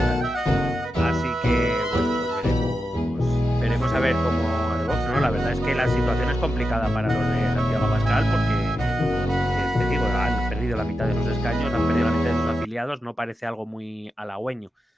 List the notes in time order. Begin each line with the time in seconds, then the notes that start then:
Already playing: B1 B2 D#3 A3 B3 D#4 F#4 A5
0.00 B1 A4 F#5
0.21 E5 G5
0.34 D#5 F#5
0.45 F#1 F#2 D#3 A3 B3 D#4 F#4 A4
0.82 B4 D#5
0.94 E2 E3 G3 B3 E4 G4 B4 E5
1.43 B1 B2 E3 G3 B3 E4 G4 B4 B5
1.82 C6
1.93 E2 E3 G3 B3 E4 G4 A4 B5
2.07 B4
2.31 A5
2.43 B1 B2 E3 G3 B3 E4 G4 B5
2.93 E2 E3 G#3 B3 E4 G#4
3.16 B1 B2 E3 G#3 B3 E4 G#4
3.21 G#4
3.69 B4 D#5
3.81 C#5 E5
3.89 E2 E3 G#3 B3 E4 G#4
4.88 B1 B2 D#3 F#3 B3 D#4 F#4 D#5 F#5
5.13 F#1 F#2 D#3 F#3 B3 D#4 F#4 E5 G#5
5.17 F#4
5.37 D#5 F#5
5.62 B4 D#5
5.85 B1 B2 D#3 F#3 B3 D#4 F#4
6.60 B4 D#5
6.82 A1 A2 C#3 E3 A3 C#4 E4 C#5 E5
7.05 E1 E2 C#3 E3 A3 C#4 E4 D#5 F#5
7.09 E4
7.57 C#5 E5
7.77 A1 A2 C#3 E3 A3 C#4 E4
7.82 E4
8.06 E5 G#5
8.76 B1 B2 D#3 F#3 B3 D#4 F#4 D#5 F#5
8.98 F#1 F#2 D#3 F#3 B3 D#4 F#4
9.03 F#1 F#4
9.29 F#5 B5
9.73 B1 B2 D#3 F#3 B3 D#4 F#4
10.74 E2 E3 G#3 B3 E4 G#4
10.99 B1 B2 E3 G#3 B3 E4 G#4
11.03 G#4
11.51 B4 D#5
11.63 C#5 E5
11.73 E2 E3 G#3 B3 E4 G#4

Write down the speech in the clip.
Claro. Así que, bueno, pues veremos, veremos a ver cómo hace Vox, ¿no? La verdad es que la situación es complicada para los de Santiago Abascal porque, eh, te digo, han perdido la mitad de sus escaños, han perdido la mitad de sus afiliados, no parece algo muy halagüeño.